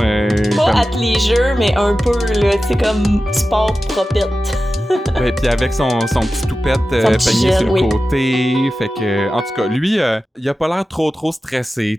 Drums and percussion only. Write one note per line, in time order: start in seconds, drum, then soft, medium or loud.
0.30 kick loud
0.30 cross-stick loud
0.30 closed hi-hat medium
0.37 closed hi-hat medium
0.44 closed hi-hat medium
0.51 snare loud
0.51 closed hi-hat medium
0.72 kick medium
0.83 closed hi-hat medium
1.15 cross-stick loud
1.15 closed hi-hat medium
1.36 closed hi-hat medium
1.68 kick loud
1.68 closed hi-hat medium
1.99 kick loud
1.99 cross-stick loud
1.99 closed hi-hat medium
2.06 closed hi-hat medium
2.13 closed hi-hat medium
2.20 closed hi-hat medium
2.27 closed hi-hat medium
2.34 closed hi-hat medium
2.41 kick loud
2.52 closed hi-hat medium
2.63 closed hi-hat medium
2.73 kick loud
2.84 cross-stick loud
2.84 snare loud
2.84 open hi-hat medium
3.05 kick loud
3.05 closed hi-hat medium
3.37 kick loud
3.37 closed hi-hat medium
3.68 kick loud
3.68 cross-stick loud
3.68 closed hi-hat medium
3.75 closed hi-hat medium
3.82 closed hi-hat medium
3.89 snare loud
3.89 closed hi-hat medium
4.10 kick medium
4.21 closed hi-hat medium
4.53 cross-stick loud
4.53 closed hi-hat medium
4.74 closed hi-hat medium
5.06 kick loud
5.06 closed hi-hat medium
5.37 cross-stick loud
5.37 closed hi-hat medium
5.44 closed hi-hat medium
5.51 closed hi-hat medium
5.58 closed hi-hat medium
5.90 closed hi-hat medium
6.01 closed hi-hat medium
6.08 kick loud
6.08 closed hi-hat medium
6.15 closed hi-hat soft
6.22 cross-stick loud
6.22 snare loud
6.22 closed hi-hat medium
6.32 snare medium
6.43 kick loud
6.43 closed hi-hat medium
6.75 kick loud
6.75 closed hi-hat medium
7.06 kick loud
7.06 cross-stick loud
7.06 closed hi-hat medium
7.13 closed hi-hat medium
7.20 closed hi-hat medium
7.27 snare loud
7.27 closed hi-hat medium
7.49 kick medium
7.59 closed hi-hat medium
7.91 cross-stick loud
7.91 closed hi-hat medium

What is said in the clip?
euh, Pas comme- athléisure, mais un peu, là, tu sais, comme sport propette. Ouais, puis avec son, son petit toupette euh, petit peigné gel, sur le oui. côté. Fait que, en tout cas, lui, euh, il a pas l'air trop trop stressé.